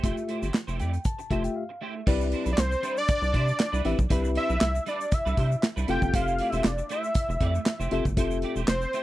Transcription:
0.03 analog synth bass F1, clean electric guitar A3 E4 G4 C5, tine electric piano A3 F4 G4 E5, kick, closed hi-hat, shaker
0.16 muted clean electric guitar stroke, closed hi-hat, shaker
0.28 clean electric guitar A3 E4 G4 C5, closed hi-hat
0.42 analog synth bass G1, clean electric guitar A3 E4 G4 C5, closed hi-hat, shaker
0.54 muted clean electric guitar stroke, snare, clap, shaker
0.67 analog synth bass F1, clean electric guitar A3 E4 G4 C5, closed hi-hat, shaker
0.79 analog synth bass F2, clean electric guitar A3 E4 G4 D5, tine electric piano G5, closed hi-hat, shaker
0.93 muted clean electric guitar stroke, closed hi-hat, shaker
1.05 tine electric piano A5, kick, closed hi-hat, shaker
1.18 muted clean electric guitar stroke, closed hi-hat, shaker
1.30 analog synth bass F1, clean electric guitar A3 E4 G4 C5, tine electric piano A3 F4 G4 E5, kick, closed hi-hat
1.44 tine electric piano G5, muted clean electric guitar stroke, closed hi-hat, shaker
1.56 tine electric piano F5
1.69 muted clean electric guitar stroke
1.81 clean electric guitar A3 E4 G4 C5, tine electric piano E5
1.95 muted clean electric guitar stroke
2.06 analog synth bass C2, clean electric guitar G3 D4 E4 B4, tine electric piano C4 E4 G4 B4 D5, kick, crash, shaker
2.21 shaker
2.32 clean electric guitar G3 D4 E4 C5, closed hi-hat
2.45 analog synth bass B1, clean electric guitar G3 D4 E4 B4, closed hi-hat, shaker
2.53 analog synth lead D5
2.58 analog synth bass C2, analog synth lead C5, snare, clap, closed hi-hat, shaker
2.71 muted clean electric guitar stroke, shaker
2.83 clean electric guitar G3 D4 E4 B4, closed hi-hat, shaker
2.96 analog synth lead D5, muted clean electric guitar stroke, shaker
3.08 kick, closed hi-hat, shaker
3.22 analog synth bass C2, muted clean electric guitar stroke, shaker
3.33 analog synth bass C3, clean electric guitar G3 D4 E4 C5, kick, closed hi-hat
3.47 muted clean electric guitar stroke, shaker
3.59 muted clean electric guitar stroke, snare, clap, closed hi-hat, shaker
3.72 analog synth bass C2, clean electric guitar G3 D4 E4 B4, shaker
3.84 analog synth bass A1, clean electric guitar G3 D4 E4 B4, tine electric piano C4 E4 G4 B4 E5, closed hi-hat
3.98 analog synth bass B1, muted clean electric guitar stroke, kick, shaker
4.09 analog synth bass C2, clean electric guitar G3 D4 E4 B4, tine electric piano C4 E4 G4 B4 E5, kick, closed hi-hat, shaker
4.24 shaker
4.35 clean electric guitar G3 D4 E4 C5, analog synth lead E5, closed hi-hat
4.49 analog synth bass B1, clean electric guitar G3 D4 E4 B4, shaker
4.61 analog synth bass C2, snare, clap, closed hi-hat, shaker
4.74 muted clean electric guitar stroke, shaker
4.86 clean electric guitar G3 D4 E4 B4, analog synth lead D5, closed hi-hat, shaker
5.00 muted clean electric guitar stroke, shaker
5.12 analog synth lead E5, muted clean electric guitar stroke, kick, closed hi-hat, shaker
5.25 analog synth bass C2, clean electric guitar G3 D4 E4 B4, shaker
5.37 analog synth bass C3, clean electric guitar G3 D4 E4 C5, kick, closed hi-hat
5.51 muted clean electric guitar stroke, shaker
5.63 muted clean electric guitar stroke, snare, clap, closed hi-hat, shaker
5.76 analog synth bass C2, clean electric guitar G3 D4 E4 B4, shaker
5.88 analog synth bass F1, clean electric guitar A3 E4 G4 C5, tine electric piano C4 F4 G4 A4 F5, analog synth lead G5, closed hi-hat
6.02 analog synth bass G1, muted clean electric guitar stroke, kick, shaker
6.14 analog synth bass F1, clean electric guitar A3 E4 G4 C5, analog synth lead F5, kick, closed hi-hat, shaker
6.28 shaker
6.38 clean electric guitar A3 E4 G4 D5, closed hi-hat
6.49 analog synth bass E1, clean electric guitar G4 C5, analog synth lead E5, closed hi-hat, shaker
6.54 clean electric guitar A3 E4
6.64 analog synth bass F1, analog synth lead D5, snare, clap, closed hi-hat, shaker
6.78 muted clean electric guitar stroke, shaker
6.89 clean electric guitar A3 E4 G4 C5, analog synth lead E5, closed hi-hat, shaker
7.04 muted clean electric guitar stroke, shaker
7.15 kick, closed hi-hat, shaker
7.29 analog synth bass F1, muted clean electric guitar stroke, shaker
7.40 analog synth bass F2, clean electric guitar A3 E4 G4 D5, kick, closed hi-hat
7.55 muted clean electric guitar stroke, shaker
7.66 muted clean electric guitar stroke, snare, clap, closed hi-hat, shaker
7.80 analog synth bass F1, clean electric guitar A3 E4 G4 C5, shaker
7.91 analog synth bass F1, clean electric guitar A3 E4 G4 C5, tine electric piano C4 F4 G4 A4 E5, closed hi-hat
8.05 analog synth bass G1, muted clean electric guitar stroke, kick, shaker
8.17 analog synth bass F1, clean electric guitar A3 E4 G4 C5, tine electric piano C4 F4 G4 A4 E5, kick, closed hi-hat, shaker
8.31 shaker
8.42 clean electric guitar A3 E4 G4 D5, closed hi-hat
8.56 analog synth bass E1, clean electric guitar A3 E4 G4 C5, shaker
8.68 analog synth bass F1, analog synth lead C5, snare, clap, closed hi-hat, shaker
8.81 muted clean electric guitar stroke, shaker
8.93 clean electric guitar A3 E4 G4 C5, closed hi-hat, shaker

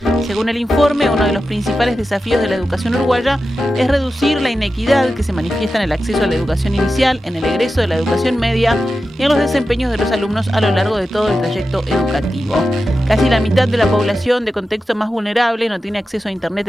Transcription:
0.05 upright bass D#2, upright piano A#3 D#4 G4, high conga, high timbale, long guiro
0.70 upright bass D#2, upright piano A#3 D#4 G4, high conga, high timbale, long guiro
1.02 upright bass D#2, upright piano A#3 D#4 G4, high conga, high timbale, long guiro
1.17 upright bass D#2, upright piano A#3 D#4 G4, high conga, high timbale, long guiro
1.34 upright bass C2, high conga, long guiro
1.66 upright piano C4 D#4 G4, high conga, short guiro
1.82 short guiro
1.98 upright bass G2, high conga, long guiro
2.30 upright bass D#2, upright piano C4 D#4 G4, high conga, short guiro
2.47 short guiro
2.62 upright bass F2, high conga, long guiro
2.78 high conga
2.94 upright piano C4 F4 G#4, high conga, short guiro
3.11 short guiro
3.26 upright bass C2, high conga, long guiro
3.42 high conga
3.57 upright bass G#2, upright piano C4 F4 G#4, high conga, short guiro
3.75 short guiro
3.89 upright bass D#2, high conga, long guiro
4.22 upright piano A#3 D#4 G4, high conga, short guiro
4.38 short guiro
4.54 upright bass A#1, high conga, long guiro
4.86 upright bass G2, upright piano A#3 D#4 F4, high conga, short guiro
5.02 short guiro
5.18 upright bass D#2, high conga, long guiro
5.35 high conga
5.50 upright piano A#3 D#4 A#4, high conga, short guiro
5.67 short guiro
5.83 upright bass A#1, high conga, long guiro
5.99 high conga
6.13 upright bass A#1, upright piano A#3 D#4 G4, high conga, short guiro
6.30 upright bass C2, short guiro
6.47 upright bass C2, high conga, long guiro
6.65 high conga
6.77 upright piano C4 D#4 G4, high conga, short guiro
6.96 short guiro
7.10 upright bass G2, high conga, long guiro
7.42 upright bass D#2, upright piano C4 D#4 G4, high conga, short guiro
7.60 short guiro
7.75 upright bass F2, high conga, long guiro
7.92 high conga
8.06 upright piano C4 F4 G#4, high conga, short guiro
8.24 short guiro
8.38 upright bass C2, high conga, long guiro
8.55 high conga
8.70 upright bass G#2, upright piano C4 F4 G4, high conga, short guiro
8.87 short guiro
9.02 upright bass D#2, high conga, long guiro
9.20 high conga
9.34 upright piano A#3 D#4 G4, high conga, short guiro
9.51 short guiro
9.67 upright bass A#1, high conga, long guiro
9.98 upright bass D2, upright piano A#3 D#4 G4, high conga, short guiro
10.14 short guiro
10.30 upright bass G2, high conga, long guiro
10.46 high conga
10.62 upright piano B3 D4 G4, high conga, short guiro
10.79 short guiro
10.94 upright bass D2, high conga, long guiro
11.11 high conga
11.26 upright bass B2, upright piano B3 D4 F4, high conga, short guiro
11.43 short guiro
11.58 upright bass C2, cowbell, high conga, long guiro
11.91 upright piano C4 D#4 G4, cowbell, high conga, short guiro
12.07 short guiro
12.22 upright bass G2, cowbell, high conga, low conga, long guiro
12.53 upright bass G2, upright piano C4 D#4 F4, cowbell, high conga, short guiro
12.72 short guiro
12.86 upright bass C2, cowbell, high conga, low conga, long guiro
13.17 upright piano C4 D#4 G4, cowbell, high conga, short guiro
13.36 short guiro
13.50 upright bass G2, cowbell, high conga, low conga, long guiro
13.82 upright bass G2, upright piano C4 D#4 G4, cowbell, high conga, low conga, low timbale, short guiro
13.99 short guiro
14.14 upright bass F2, cowbell, high conga, long guiro

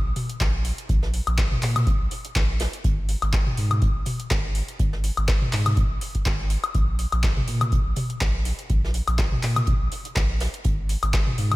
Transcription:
0.05 sub bass A#1
0.16 closed hi-hat, open hi-hat, mid tom
0.30 closed hi-hat
0.40 sub bass A#1, kick, snare, clap, closed hi-hat
0.64 closed hi-hat, open hi-hat
0.78 closed hi-hat
0.89 sub bass A#1, kick, closed hi-hat
1.03 snare
1.14 closed hi-hat, open hi-hat
1.27 sub bass A#1, closed hi-hat, high woodblock
1.37 kick, snare, clap, closed hi-hat
1.51 mid tom
1.62 sub bass A#2, clap, open hi-hat
1.76 closed hi-hat, mid tom, high woodblock
1.87 kick, closed hi-hat
2.00 sub bass A#1
2.11 closed hi-hat, open hi-hat
2.25 closed hi-hat
2.35 sub bass A#1, kick, snare, clap, closed hi-hat
2.60 snare, closed hi-hat, open hi-hat
2.73 closed hi-hat
2.84 sub bass G#1, kick, closed hi-hat
3.09 closed hi-hat, open hi-hat
3.22 sub bass G#1, closed hi-hat, high woodblock
3.33 kick, snare, clap, closed hi-hat
3.46 mid tom
3.57 sub bass G#2, closed hi-hat, open hi-hat
3.71 closed hi-hat, mid tom, high woodblock
3.82 kick, closed hi-hat
3.95 sub bass G#1
4.06 closed hi-hat, open hi-hat, mid tom
4.20 closed hi-hat
4.30 sub bass G#1, kick, snare, clap, closed hi-hat
4.55 closed hi-hat, open hi-hat
4.68 closed hi-hat
4.79 sub bass G#1, kick, closed hi-hat
4.93 snare
5.04 closed hi-hat, open hi-hat
5.17 sub bass G#1, closed hi-hat, high woodblock
5.28 kick, snare, clap, closed hi-hat
5.42 mid tom
5.52 sub bass G#2, clap, open hi-hat
5.66 closed hi-hat, mid tom, high woodblock
5.77 kick, closed hi-hat
5.90 sub bass G#1
6.01 closed hi-hat, open hi-hat
6.15 kick, closed hi-hat
6.25 sub bass G#1, kick, snare, clap, closed hi-hat
6.50 closed hi-hat, open hi-hat
6.64 closed hi-hat, high woodblock
6.75 sub bass A#1, kick, closed hi-hat
6.99 closed hi-hat, open hi-hat
7.12 sub bass A#1, closed hi-hat, high woodblock
7.23 kick, snare, clap, closed hi-hat
7.37 mid tom
7.47 sub bass A#2, closed hi-hat, open hi-hat
7.61 closed hi-hat, mid tom, high woodblock
7.72 kick, closed hi-hat
7.86 sub bass A#1
7.96 closed hi-hat, open hi-hat, mid tom
8.10 closed hi-hat
8.21 sub bass A#1, kick, snare, clap, closed hi-hat
8.45 closed hi-hat, open hi-hat
8.59 closed hi-hat
8.70 sub bass A#1, kick, closed hi-hat
8.84 snare
8.94 closed hi-hat, open hi-hat
9.08 sub bass A#1, closed hi-hat, high woodblock
9.18 kick, snare, clap, closed hi-hat
9.32 mid tom
9.43 sub bass A#2, clap, open hi-hat
9.56 closed hi-hat, mid tom, high woodblock
9.67 kick, closed hi-hat
9.81 sub bass A#1
9.92 closed hi-hat, open hi-hat
10.05 closed hi-hat
10.15 sub bass A#1, kick, snare, clap, closed hi-hat
10.40 snare, closed hi-hat, open hi-hat
10.54 closed hi-hat
10.64 sub bass G#1, kick, closed hi-hat
10.89 closed hi-hat, open hi-hat
11.03 sub bass G#1, closed hi-hat, high woodblock
11.13 kick, snare, clap, closed hi-hat
11.27 mid tom
11.38 sub bass G#2, closed hi-hat, open hi-hat
11.52 closed hi-hat, mid tom, high woodblock

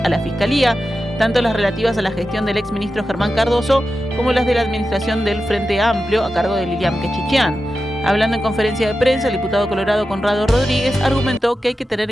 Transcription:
Already playing: picked electric bass A1, clean electric guitar A2, pedal steel guitar E3 A3 C4 G4 C5, overdriven electric guitar E5
0.00 clean electric guitar E3
0.46 clean electric guitar G3, overdriven electric guitar D5
0.91 clean electric guitar C4
1.37 clean electric guitar E3, pedal steel guitar A4, overdriven electric guitar C5
1.83 clean electric guitar G3
2.29 clean electric guitar G4
2.75 clean electric guitar C4
3.20 picked electric bass D2, clean electric guitar D3, pedal steel guitar D3 F4, overdriven electric guitar D5
3.66 clean electric guitar D3
4.11 clean electric guitar A3, overdriven electric guitar G5
4.57 clean electric guitar C4
5.02 clean electric guitar D3, overdriven electric guitar F5
5.48 clean electric guitar A3
5.94 clean electric guitar F4, overdriven electric guitar F5
6.39 clean electric guitar C4
6.84 picked electric bass D2, clean electric guitar D3, overdriven electric guitar A5
7.29 clean electric guitar D3
7.75 clean electric guitar A3, overdriven electric guitar G5
8.21 clean electric guitar C4
8.66 clean electric guitar D3, overdriven electric guitar F5
9.12 clean electric guitar A3
9.58 clean electric guitar F4
10.03 clean electric guitar C4
10.48 picked electric bass G1, clean electric guitar G2, pedal steel guitar D3 G3 B3 F4 B4, overdriven electric guitar D5, kick, snare, crash
10.56 overdriven electric guitar D5
10.64 overdriven electric guitar D5
10.72 overdriven electric guitar D5
10.79 overdriven electric guitar D5
10.87 overdriven electric guitar D5
10.94 picked electric bass G1, clean electric guitar G3, overdriven electric guitar D5, ride
11.04 overdriven electric guitar D5
11.11 overdriven electric guitar D5
11.18 overdriven electric guitar D5
11.26 overdriven electric guitar D5
11.34 overdriven electric guitar D5

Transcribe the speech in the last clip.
a la Fiscalía, tanto las relativas a la gestión del exministro Germán Cardoso como las de la administración del Frente Amplio a cargo de Lilian Quechichian. Hablando en conferencia de prensa, el diputado colorado Conrado Rodríguez argumentó que hay que tener